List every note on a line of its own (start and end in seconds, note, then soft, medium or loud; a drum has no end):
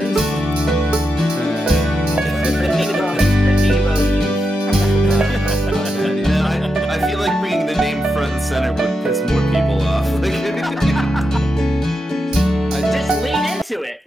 0.00 0.17 G3 soft
0.00 0.17 B3 soft
0.00 0.17 D4 medium
0.00 0.16 G4 soft
0.00 0.13 B4 medium
0.00 0.13 D5 medium
0.00 0.13 G5 medium
0.00 3.16 D6 medium
0.05 tambourine soft
0.15 1.14 D2 medium
0.15 0.70 D3 medium
0.15 0.66 E3 medium
0.15 0.67 A3 medium
0.15 0.68 D4 medium
0.15 0.68 F#4 medium
0.15 0.68 A4 medium
0.15 3.17 A4 medium
0.15 3.17 E5 medium
0.15 3.18 F#5 medium
0.15 tambourine medium
0.56 tambourine medium
0.67 1.16 E3 medium
0.67 1.17 A3 medium
0.67 1.19 D4 medium
0.67 1.19 F#4 medium
0.67 0.91 B4 medium
0.93 1.64 A4 medium
0.93 tambourine medium
1.17 1.43 E3 medium
1.17 1.43 A3 medium
1.17 1.43 D4 medium
1.17 1.42 F#4 medium
1.17 tambourine soft
1.30 tambourine medium
1.43 1.68 A3 soft
1.43 1.69 D4 soft
1.43 1.68 F#4 medium
1.56 tambourine soft
1.66 2.66 D2 medium
1.66 2.19 D3 medium
1.66 2.19 E3 medium
1.66 2.20 A3 medium
1.66 2.21 D4 medium
1.66 2.14 B4 medium
1.66 tambourine medium
1.70 2.20 F#4 medium
1.81 tambourine soft
2.07 tambourine medium
2.18 2.45 E3 medium
2.18 2.44 C#5 medium
2.22 2.46 A3 medium
2.22 2.45 D4 medium
2.22 2.44 F#4 medium
2.43 2.71 D4 medium
2.43 2.70 F#4 medium
2.43 2.70 D5 medium
2.43 tambourine medium
2.47 2.71 A3 soft
2.68 2.95 E5 loud
2.68 tambourine soft
2.72 2.96 E3 medium
2.72 2.96 A3 medium
2.72 2.96 D4 medium
2.72 2.94 F#4 medium
2.82 tambourine medium
2.94 3.20 A3 soft
2.94 3.21 D4 soft
2.94 3.21 F#4 soft
2.94 3.17 D5 medium
3.07 tambourine soft
3.19 4.17 G1 medium
3.19 3.71 G2 medium
3.19 3.71 D3 medium
3.19 3.70 G3 medium
3.19 3.71 B3 medium
3.19 3.72 D4 medium
3.19 3.71 G4 loud
3.19 6.22 B4 medium
3.19 3.72 D5 loud
3.19 6.22 D5 medium
3.19 6.22 G5 medium
3.19 6.21 D6 medium
3.19 tambourine medium
3.32 tambourine soft
3.58 tambourine medium
3.70 3.96 G3 medium
3.70 3.97 B3 medium
3.70 3.97 D4 medium
3.70 3.96 G4 medium
3.70 5.27 B4 medium
3.96 4.19 G3 soft
3.96 4.21 B3 soft
3.96 4.21 D4 medium
3.96 4.21 G4 medium
3.96 tambourine medium
4.20 4.72 G3 medium
4.20 4.72 B3 medium
4.20 4.74 D4 medium
4.20 4.73 G4 medium
4.20 tambourine soft
4.60 tambourine soft
4.72 5.69 G1 medium
4.72 5.23 G2 medium
4.72 5.23 D3 medium
4.72 5.22 G3 medium
4.72 5.23 B3 medium
4.72 5.24 D4 medium
4.72 5.24 G4 medium
4.72 tambourine medium
5.11 tambourine medium
5.21 5.73 G3 medium
5.21 5.73 B3 medium
5.21 5.48 C#5 medium
5.25 5.74 D4 medium
5.25 5.75 G4 medium
5.46 5.73 B4 medium
5.46 tambourine loud
5.72 5.99 G3 medium
5.72 5.99 B3 medium
5.72 5.99 D4 medium
5.72 5.99 A4 medium
5.72 tambourine soft
5.76 5.99 G4 medium
5.85 tambourine medium
5.98 6.24 B3 soft
5.98 6.25 D4 soft
5.98 6.22 G4 medium
5.98 6.25 G4 soft
5.98 tambourine soft
6.02 6.24 G3 soft
6.24 7.21 D2 medium
6.24 6.75 D3 medium
6.24 6.74 F#3 medium
6.24 6.75 A3 medium
6.24 6.75 D4 medium
6.24 6.75 F#4 medium
6.75 7.00 F#3 soft
6.75 7.01 A3 soft
6.75 7.00 D4 medium
6.75 6.99 F#4 medium
6.75 7.01 D5 medium
7.00 7.26 A3 soft
7.00 7.26 D4 soft
7.00 7.26 F#4 soft
7.00 7.28 F#5 medium
7.26 7.51 F#3 soft
7.26 7.52 A3 medium
7.26 7.51 D4 medium
7.26 7.49 F#4 medium
7.26 7.53 A5 medium
7.50 7.73 A3 soft
7.50 7.73 D4 soft
7.50 7.74 F#4 soft
7.50 7.78 E5 medium
7.74 8.74 D2 medium
7.74 8.26 D3 medium
7.74 8.24 F#3 medium
7.74 8.25 A3 medium
7.74 8.26 D4 medium
7.74 8.26 F#4 medium
7.79 8.01 F#5 medium
8.04 8.55 D5 medium
8.26 8.76 F#3 medium
8.26 8.77 A3 medium
8.26 8.77 D4 medium
8.26 8.78 F#4 medium
8.55 8.80 E5 medium
8.77 9.27 F#3 medium
8.77 9.28 A3 medium
8.77 9.29 D4 medium
8.77 9.28 F#4 medium
8.77 8.85 D5 medium
9.05 9.52 B4 medium
9.28 10.26 C#2 medium
9.28 9.79 C#3 medium
9.28 9.78 E3 medium
9.28 9.79 B3 medium
9.28 9.80 C#4 medium
9.28 9.81 A4 medium
9.54 10.77 E5 medium
9.79 10.05 E3 medium
9.79 10.06 B3 medium
9.79 10.04 C#4 medium
9.79 10.03 A4 medium
10.05 10.30 B3 soft
10.05 10.31 C#4 soft
10.05 10.30 A4 soft
10.30 10.80 E3 medium
10.30 10.80 B3 medium
10.30 10.81 C#4 medium
10.30 10.82 A4 medium
10.80 11.78 C#2 medium
10.80 11.31 C#3 medium
10.80 11.30 E3 medium
10.80 11.30 B3 medium
10.80 11.30 C#4 medium
10.80 11.32 A4 medium
11.31 11.57 E3 medium
11.31 11.57 B3 medium
11.31 11.57 C#4 medium
11.31 11.55 A4 medium
11.57 11.82 B3 soft
11.57 11.83 C#4 soft
11.57 11.82 A4 soft
11.82 12.08 E3 medium
11.82 12.08 B3 medium
11.82 12.09 C#4 medium
11.82 12.08 A4 medium
12.09 12.35 B3 soft
12.09 12.34 C#4 soft
12.09 12.34 A4 soft
12.33 13.31 D2 medium
12.33 13.62 D3 medium
12.33 12.85 D3 medium
12.33 12.84 F#3 medium
12.33 12.85 A3 medium
12.33 13.62 D4 medium
12.33 12.85 D4 medium
12.33 13.62 F#4 medium
12.33 13.62 A4 medium
12.33 12.86 A4 medium
12.33 tambourine medium
12.71 tambourine medium
12.83 13.10 F#3 medium
12.83 13.10 A3 medium
12.83 13.09 D4 medium
12.83 13.08 A4 medium
12.83 13.10 E5 medium
13.09 13.34 A3 soft
13.09 13.35 D4 soft
13.09 13.35 A4 medium
13.09 13.35 F#5 medium
13.09 tambourine medium
13.34 13.60 F#3 medium
13.34 13.60 A3 medium
13.34 13.59 D4 medium
13.34 13.58 A4 medium
13.34 13.60 A5 medium
13.34 tambourine soft
13.47 tambourine medium